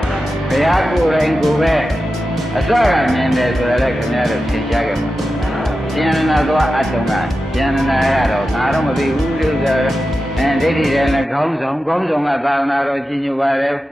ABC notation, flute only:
X:1
M:4/4
L:1/8
Q:1/4=128
K:Gmix
V:1 name="Flute"
d3 d f2 f2 | e2 e2 g2 c2 | d2 z d3 e2 | e2 g2 e3 z |
z b a2 g3 e- | e6 c2 |]